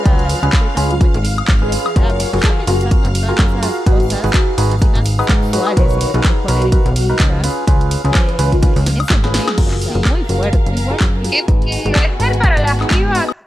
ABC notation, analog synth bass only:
X:1
M:4/4
L:1/16
Q:"Swing 16ths" 1/4=126
K:F#
V:1 name="Analog synth bass" clef=bass
C,,2 z C,, z2 C,,2 z G,,,2 z G,,,2 z2 | F,,,2 z F,,, z2 F,,,2 z F,,,2 z F,,2 z2 | G,,,2 z G,,, z2 G,,,2 z G,,,2 z G,,2 z2 | B,,,2 z B,,, z2 B,,,2 z B,,,2 z C,,2 z2 |
C,,2 z C,, z2 C,,2 z C,,2 z G,,,2 z2 | F,,,2 z F,,, z2 F,,,2 z F,,,2 z F,,2 z2 | G,,,2 z G,,, z2 G,,,2 z G,,,2 z G,,2 z2 |]